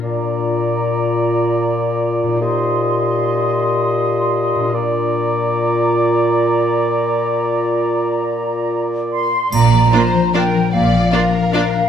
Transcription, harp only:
\new Staff \with { instrumentName = "Harp" } { \time 3/4 \key bes \major \tempo 4 = 151 <bes, d' f' bes'>2.~ | <bes, d' f' bes'>2. | <bes, ees' g' c''>2.~ | <bes, ees' g' c''>2. |
<bes, d' f' bes'>2.~ | <bes, d' f' bes'>2.~ | <bes, d' f' bes'>2.~ | <bes, d' f' bes'>2. |
bes,8 f8 d'8 f8 bes'8 f8 | bes,8 f8 d'8 f8 bes'8 f8 | }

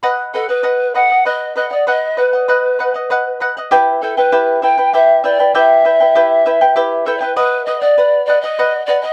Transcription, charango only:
\new Staff \with { instrumentName = "Charango" } { \time 3/4 \key b \phrygian \tempo 4 = 98 <b' dis'' fis''>8 <b' dis'' fis''>16 <dis'' fis''>16 <b' dis'' fis''>8 <b' dis'' fis''>16 <dis'' fis''>16 <b' dis'' fis''>8 <b' dis'' fis''>16 <dis'' fis''>16 | <b' dis'' fis''>8 <b' dis'' fis''>16 <dis'' fis''>16 <b' dis'' fis''>8 <b' dis'' fis''>16 <dis'' fis''>16 <b' dis'' fis''>8 <b' dis'' fis''>16 <dis'' fis''>16 | <e' g' b' e'' g''>8 <e' b' e'' g''>16 <e' b' g''>16 <e' g' b' e'' g''>8 <e' b' e'' g''>16 <e' b' g''>16 <e' g' b' e'' g''>8 <e' b' e'' g''>16 <e' b' g''>16 | <e' g' b' e'' g''>8 <e' b' e'' g''>16 <e' b' g''>16 <e' g' b' e'' g''>8 <e' b' e'' g''>16 <e' b' g''>16 <e' g' b' e'' g''>8 <e' b' e'' g''>16 <e' b' g''>16 |
<b' dis'' fis''>8 <b' dis'' fis''>16 <dis'' fis''>16 <b' fis''>8 <b' dis'' fis''>16 <dis'' fis''>16 <b' dis'' fis''>8 <b' dis'' fis''>16 <dis'' fis''>16 | }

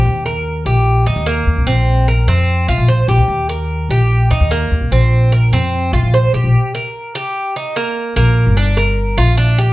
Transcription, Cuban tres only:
\new Staff \with { instrumentName = "Cuban tres" } { \time 4/4 \key bes \major \tempo 4 = 148 g'8 bes'4 g'4 ees'8 bes4 | c'4 bes'8 c'4 f'8 c''8 g'8~ | g'8 bes'4 g'4 ees'8 bes4 | c'4 bes'8 c'4 f'8 c''8 g'8~ |
g'8 bes'4 g'4 ees'8 bes4 | bes4 d'8 bes'4 f'8 d'8 g'8 | }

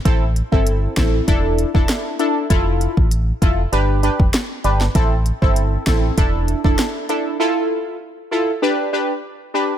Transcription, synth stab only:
\new Staff \with { instrumentName = "Synth stab" } { \time 4/4 \key a \minor \tempo 4 = 98 <c' e' a'>16 r8 <c' e' a'>8. <c' e' a'>8 <d' e' a'>8. <d' e' a'>8. <d' e' a'>8 | <e' f' a'>4 r8 <e' f' a'>16 r16 <d' g' b'>8 <d' g' b'>16 r8. <d' g' b'>16 r16 | <c' e' a'>16 r8 <c' e' a'>8. <c' e' a'>8 <d' e' a'>8. <d' e' a'>8. <d' e' a'>8 | <e' f' a'>4 r8 <e' f' a'>16 r16 <d' g' b'>8 <d' g' b'>16 r8. <d' g' b'>16 r16 | }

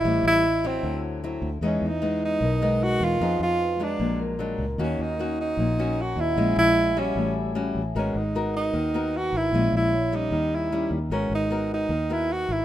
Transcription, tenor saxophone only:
\new Staff \with { instrumentName = "Tenor saxophone" } { \time 4/4 \key gis \minor \tempo 4 = 152 e'8 e'4 c'4 r4. | cis'8 dis'4 dis'4. fis'8 eis'8~ | eis'8 f'4 d'4 r4. | cis'8 dis'4 dis'4. fis'8 e'8~ |
e'8 e'4 cis'4 r4. | cis'8 dis'4 dis'4. fis'8 e'8~ | e'8 e'4 dis'4 e'4 r8 | cis'8 dis'4 dis'4 e'8 fis'8 e'8 | }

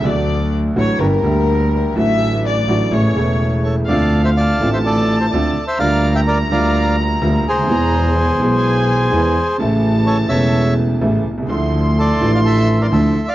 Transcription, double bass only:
\new Staff \with { instrumentName = "Double bass" } { \clef bass \time 4/4 \key d \major \tempo 4 = 126 d,4. a,,8 g,,8 d,4. | a,,4. a,,8 a,,8 e,,4. | \key d \minor d,4. a,,4. d,8 r8 | d,4. d,4. d,8 d,8 |
e,4. b,,4. e,8 r8 | a,,4. e,,4. a,,8 c,8 | d,4. a,,4. d,8 r8 | }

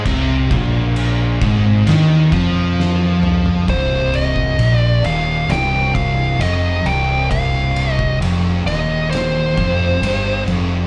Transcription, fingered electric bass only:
\new Staff \with { instrumentName = "Fingered electric bass" } { \clef bass \time 4/4 \key c \minor \tempo 4 = 66 c,8 bes,,4 aes,,8 ees,8 f,4. | c,,4 bes,,8 ees,,8 c,,4 f,,8 c,,8~ | c,,4 f,,8 ees,,4 f,,8 g,,8 f,,8 | }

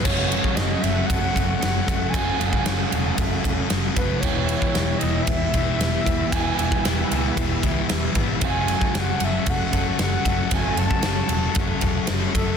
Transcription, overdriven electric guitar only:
\new Staff \with { instrumentName = "Overdriven electric guitar" } { \clef bass \time 4/4 \key fis \dorian \tempo 4 = 114 <fis, cis fis a cis' fis'>1 | <fis, cis fis a cis' fis'>1 | <e, b, e gis b gis'>1 | <e, b, e gis b gis'>1 |
<fis, cis fis a cis' fis'>1 | <fis, cis fis a cis' fis'>1 | }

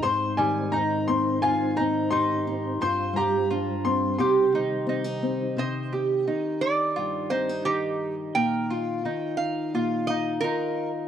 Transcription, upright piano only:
\new Staff \with { instrumentName = "Upright piano" } { \time 4/4 \key c \minor \tempo 4 = 87 c'''8 aes''8 bes''8 c'''8 aes''8 bes''8 c'''4 | c'''8 bes''4 c'''8 c'''4 r4 | r1 | r1 | }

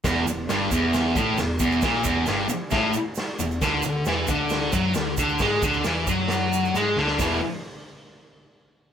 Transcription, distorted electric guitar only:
\new Staff \with { instrumentName = "Distorted electric guitar" } { \clef bass \time 4/4 \key e \mixolydian \tempo 4 = 134 e,8 e,8 g,8 e,4 a,8 e,8 e,8 | ais,8 e,8 g,8 r8 a,8 r4 e,8 | d8 d8 e8 d4 fis8 d8 d8 | gis8 d8 e8 fis4. gis8 d8 |
<e, b, e>8 r2. r8 | }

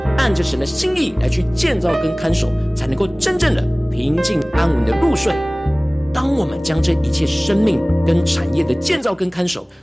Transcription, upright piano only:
<<
  \new Staff \with { instrumentName = "Upright piano" } { \time 12/8 \key f \major \tempo 4. = 53 <g' c''>4. r4 <d'' ees''>2. c''8 | bes'8 g'8 g'8 r1 r8 | }
  \new Staff \with { instrumentName = "Upright piano" } { \time 12/8 \key f \major <g a ees'>1. | <e bes d'>4. r1 r8 | }
>>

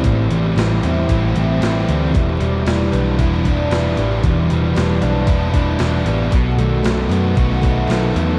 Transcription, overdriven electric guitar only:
\new Staff \with { instrumentName = "Overdriven electric guitar" } { \clef bass \time 4/4 \key e \minor \tempo 4 = 115 <a, e g c' e'>8 g8 e8 c'8 e'8 c'8 e8 g8 | e,8 g8 e8 d'8 e'8 d'8 e8 g8 | e,8 g8 e8 d'8 e'8 d'8 e8 g8 | b,8 a8 dis8 b8 fis'8 b8 dis8 a8 | }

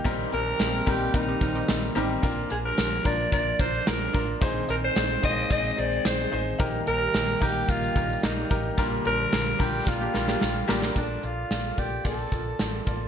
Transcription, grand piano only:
<<
  \new Staff \with { instrumentName = "Grand piano" } { \time 4/4 \key bes \mixolydian \tempo 4 = 110 <g bes c' ees' bes'>8 <g bes c' ees' bes'>8 <g bes c' ees' bes'>8 <g bes c' ees' bes'>8 <g bes c' ees' bes'>8 <g bes c' ees' bes'>8 <g bes c' ees' bes'>8 <g bes c' ees' bes'>8 | <d' f' bes'>8 <d' f' bes'>8 <d' f' bes'>8 <d' f' bes'>8 <d' f' bes'>8 <d' f' bes'>8 <d' f' bes'>8 <d' f' bes'>8 | <ees' aes' c''>8 <ees' aes' c''>8 <ees' aes' c''>8 <ees' aes' c''>8 <ees' aes' c''>8 <ees' aes' c''>8 <ees' aes' c''>8 <ees' aes' c''>8 | <ees' g' bes'>8 <ees' g' bes'>8 <ees' g' bes'>8 <ees' g' bes'>8 <ees' g' bes'>8 <ees' g' bes'>8 <ees' g' bes'>8 <ees' g' bes'>8 |
<g bes d' f' bes'>8 <g bes d' f' bes'>8 <g bes d' f' bes'>8 <g bes d' f' bes'>8 <g bes d' f' bes'>8 <g bes d' f' bes'>8 <g bes d' f' bes'>8 <g bes d' f' bes'>8 | \key bes \major <bes f' a' d''>8 <bes f' a' d''>8 <bes f' a' d''>8 <bes f' a' d''>8 <bes f' a' d''>8 <bes f' a' d''>8 <bes f' a' d''>8 <bes f' a' d''>8 | }
  \new Staff \with { instrumentName = "Grand piano" } { \clef bass \time 4/4 \key bes \mixolydian bes,4. r2 r8 | bes,4. r2 r8 | bes,4. r2 r8 | bes,4. r2 r8 |
bes,4. r2 r8 | \key bes \major bes,4. r2 r8 | }
>>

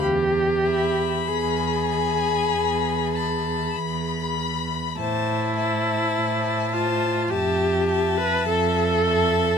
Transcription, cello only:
\new Staff \with { instrumentName = "Cello" } { \clef bass \time 4/4 \key e \phrygian \tempo 4 = 50 e,4 e,4 e,4 e,4 | a,4 a,4 f,4 f,4 | }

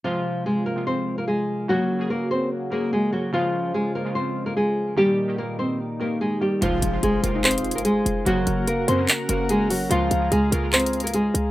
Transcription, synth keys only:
\new Staff \with { instrumentName = "Synth keys" } { \time 4/4 \key f \minor \tempo 4 = 146 <c aes f'>4.~ <c aes f'>16 <c aes f'>2 r16 | <des bes ges'>8. <des bes aes'>4.~ <des bes aes'>16 <des bes aes'>4 <des bes ges'>8 | <des aes f'>4.~ <des aes f'>16 <des aes f'>2 r16 | <ees bes g'>8. <ees bes g'>4.~ <ees bes g'>16 <ees bes g'>4 <ees bes g'>8 |
<c aes f'>8. <c aes f'>8. <c aes f'>16 <c aes ees'>2 r16 | <des bes ges'>4. <des bes des'>16 <des bes des'>8. <des bes ges'>4. | <des aes f'>8. <des aes f'>8. <des aes f'>16 <des aes f'>2 r16 | }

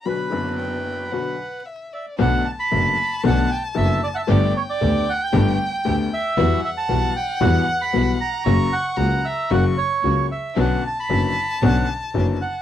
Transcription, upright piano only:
\new Staff \with { instrumentName = "Upright piano" } { \clef bass \time 4/4 \key b \minor \tempo 4 = 114 <b,, b, d fis b fis'>8 <fis,, fis, d fis b d'>4. <b,, b, d fis b fis'>8 r4. | <b,, b, d a b fis'>8 r8 <fis,, fis, d a b fis'>8 r8 <b,, b, d a b fis'>8 r8 <fis,, fis, d a b fis'>8 r8 | <g,, g, d a b g'>8 r8 <d, d a b g'>8 r8 <g,, g, d a b g'>8 r8 <d, d a b g'>8 r8 | <e, e g b fis'>8 r8 <b,, b, e g b fis'>8 r8 <e, e g b fis'>8 r8 <b,, b, e g b fis'>8 r8 |
<fis, cis fis ais fis'>8 r8 <cis, cis fis ais fis'>8 r8 <fis, cis fis ais fis'>8 r8 <cis, cis fis ais fis'>8 r8 | <b,, b, d b cis' fis'>8 r8 <fis,, fis, d b cis' fis'>8 r8 <b,, b, d b cis' fis'>8 r8 <fis,, fis, d b cis' fis'>8 r8 | }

